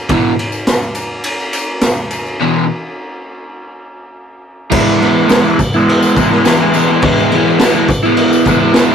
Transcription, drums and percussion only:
0.09 kick, ride
0.39 ride
0.52 tambourine
0.67 snare, ride, tambourine
0.83 tambourine
0.95 ride, tambourine
1.24 ride, tambourine
1.39 tambourine
1.53 ride, tambourine
1.81 snare, ride, tambourine
2.11 ride, tambourine
2.26 tambourine
4.72 kick, crash
4.87 tambourine
5.02 crash
5.29 snare, tambourine, crash
5.44 tambourine
5.59 kick, tambourine, crash
5.73 tambourine
5.89 crash
6.03 tambourine
6.17 kick, tambourine, crash
6.31 snare
6.45 snare, tambourine, crash
6.74 tambourine, crash
6.88 tambourine
7.02 kick, crash
7.18 tambourine
7.32 crash
7.59 snare, tambourine, crash
7.77 tambourine
7.88 kick, tambourine, crash
8.05 tambourine
8.17 crash
8.33 tambourine
8.45 kick, tambourine, crash
8.74 snare, tambourine, crash

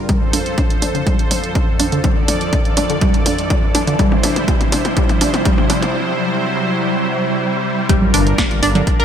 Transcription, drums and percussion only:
0.09 kick, closed hi-hat, mid tom
0.33 open hi-hat, mid tom
0.46 closed hi-hat
0.58 kick, closed hi-hat, mid tom, low conga
0.70 closed hi-hat
0.82 open hi-hat, mid tom
0.95 closed hi-hat
1.07 kick, closed hi-hat, mid tom
1.19 closed hi-hat
1.31 open hi-hat, mid tom, low conga
1.44 closed hi-hat
1.55 kick, closed hi-hat, mid tom
1.80 open hi-hat, mid tom
1.92 closed hi-hat
2.04 kick, closed hi-hat, mid tom, low conga
2.28 open hi-hat, mid tom
2.41 closed hi-hat
2.53 kick, closed hi-hat, mid tom
2.65 closed hi-hat
2.77 open hi-hat, mid tom, low conga
2.90 closed hi-hat
3.01 kick, closed hi-hat, mid tom
3.14 closed hi-hat
3.26 open hi-hat, mid tom
3.38 closed hi-hat
3.50 kick, closed hi-hat, mid tom, low conga
3.75 open hi-hat, mid tom
3.87 closed hi-hat
3.99 kick, closed hi-hat, mid tom
4.12 mid tom
4.23 open hi-hat, mid tom, low conga
4.36 closed hi-hat, mid tom
4.48 kick, closed hi-hat, mid tom
4.61 closed hi-hat, mid tom
4.72 open hi-hat, mid tom
4.85 closed hi-hat, mid tom
4.97 kick, closed hi-hat, mid tom, low conga
5.09 closed hi-hat, mid tom
5.21 open hi-hat, mid tom
5.34 closed hi-hat, mid tom
5.45 kick, closed hi-hat, mid tom
5.58 mid tom
5.70 open hi-hat, mid tom, low conga
5.82 closed hi-hat, mid tom
7.89 kick, closed hi-hat
8.02 low conga
8.14 open hi-hat
8.27 closed hi-hat
8.38 kick, snare, closed hi-hat
8.51 closed hi-hat
8.63 open hi-hat
8.75 closed hi-hat, low conga
8.87 kick, closed hi-hat
9.00 closed hi-hat

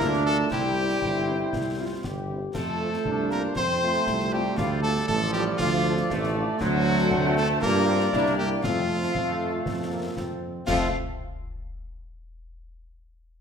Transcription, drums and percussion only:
0.01 concert bass drum, snare
0.13 snare
0.51 concert bass drum, snare, crash
0.89 snare
1.02 concert bass drum
1.53 concert bass drum, snare
2.04 concert bass drum, snare
2.55 concert bass drum, snare, crash
2.93 snare
3.05 concert bass drum
3.31 snare
3.56 concert bass drum, snare
3.94 snare
4.07 concert bass drum, snare
4.20 snare
4.58 concert bass drum, snare, crash
4.96 snare
5.09 concert bass drum
5.59 concert bass drum, snare
5.97 snare
6.10 concert bass drum, snare
6.23 snare
6.61 concert bass drum, snare, crash
6.99 snare
7.11 concert bass drum
7.37 snare
7.62 concert bass drum, snare
8.00 snare
8.13 concert bass drum, snare
8.26 snare
8.64 concert bass drum, snare, crash
9.02 snare
9.15 concert bass drum
9.66 concert bass drum, snare
10.17 concert bass drum, snare
10.67 concert bass drum, snare, crash

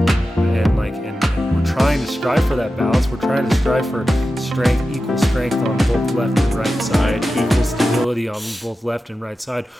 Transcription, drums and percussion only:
0.08 kick, clap
0.65 kick
1.23 kick, clap
1.80 kick, snare, crash
2.37 kick, snare
2.94 kick, snare
3.51 kick, snare
4.08 kick, snare, closed hi-hat
4.37 closed hi-hat
4.65 kick, snare, closed hi-hat
4.94 closed hi-hat
5.22 kick, snare, closed hi-hat
5.51 closed hi-hat
5.80 kick, snare, closed hi-hat
6.08 closed hi-hat
6.37 kick, snare, closed hi-hat, shaker
6.51 shaker
6.65 snare, open hi-hat, shaker
6.80 shaker
6.94 kick, snare, closed hi-hat, shaker
7.08 shaker
7.23 snare, open hi-hat, shaker
7.37 shaker
7.51 kick, snare, closed hi-hat, shaker
7.66 shaker
7.80 snare, open hi-hat, shaker
7.94 shaker

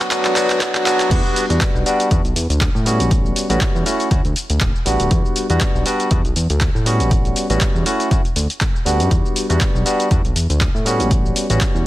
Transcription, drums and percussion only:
0.00 clap, open hi-hat, shaker
0.11 kick, clap, closed hi-hat, shaker
0.25 clap, closed hi-hat, shaker
0.36 clap, open hi-hat, shaker
0.50 clap, closed hi-hat, shaker
0.61 kick, clap, closed hi-hat, shaker
0.75 clap, closed hi-hat, shaker
0.86 clap, open hi-hat, shaker
1.00 clap, closed hi-hat, shaker
1.11 kick, closed hi-hat, crash, shaker
1.26 shaker
1.36 open hi-hat, shaker
1.50 closed hi-hat, shaker
1.61 kick, clap, closed hi-hat, shaker
1.76 shaker
1.86 open hi-hat, shaker
2.00 closed hi-hat, shaker
2.11 kick, closed hi-hat, shaker
2.25 closed hi-hat, shaker
2.36 open hi-hat, shaker
2.50 closed hi-hat, shaker
2.61 kick, clap, closed hi-hat, shaker
2.76 shaker
2.86 open hi-hat, shaker
3.00 closed hi-hat, shaker
3.11 kick, closed hi-hat, shaker
3.26 shaker
3.36 open hi-hat, shaker
3.50 closed hi-hat, shaker
3.61 kick, clap, closed hi-hat, shaker
3.76 shaker
3.86 open hi-hat, shaker
4.00 open hi-hat, shaker
4.11 kick, closed hi-hat, shaker
4.25 closed hi-hat, shaker
4.36 open hi-hat, shaker
4.50 closed hi-hat, shaker
4.61 kick, clap, closed hi-hat, shaker
4.75 shaker
4.86 open hi-hat, shaker
5.00 closed hi-hat, shaker
5.11 kick, closed hi-hat, shaker
5.26 shaker
5.36 open hi-hat, shaker
5.50 closed hi-hat, shaker
5.61 kick, clap, closed hi-hat, shaker
5.75 shaker
5.86 open hi-hat, shaker
6.00 closed hi-hat, shaker
6.11 kick, closed hi-hat, shaker
6.25 closed hi-hat, shaker
6.36 open hi-hat, shaker
6.50 closed hi-hat, shaker
6.61 kick, clap, closed hi-hat, shaker
6.76 shaker
6.86 open hi-hat, shaker
7.00 closed hi-hat, shaker
7.11 kick, closed hi-hat, shaker
7.25 closed hi-hat, shaker
7.36 open hi-hat, shaker
7.50 closed hi-hat, shaker
7.61 kick, clap, closed hi-hat, shaker
7.76 shaker
7.86 open hi-hat, shaker
8.00 open hi-hat, shaker
8.11 kick, closed hi-hat, shaker
8.25 closed hi-hat, shaker
8.36 open hi-hat, shaker
8.50 closed hi-hat, shaker
8.61 kick, clap, closed hi-hat, shaker
8.76 shaker
8.86 open hi-hat, shaker
9.00 closed hi-hat, shaker
9.11 kick, closed hi-hat, shaker
9.26 shaker
9.36 open hi-hat, shaker
9.50 closed hi-hat, shaker
9.61 kick, clap, closed hi-hat, shaker
9.76 shaker
9.86 open hi-hat, shaker
10.00 closed hi-hat, shaker
10.11 kick, closed hi-hat, shaker
10.25 closed hi-hat, shaker
10.36 open hi-hat, shaker
10.50 closed hi-hat, shaker
10.61 kick, clap, closed hi-hat, shaker
10.76 shaker
10.86 open hi-hat, shaker
11.00 closed hi-hat, shaker
11.11 kick, closed hi-hat, shaker
11.26 shaker
11.36 open hi-hat, shaker
11.50 closed hi-hat, shaker
11.61 kick, clap, closed hi-hat, shaker
11.76 shaker

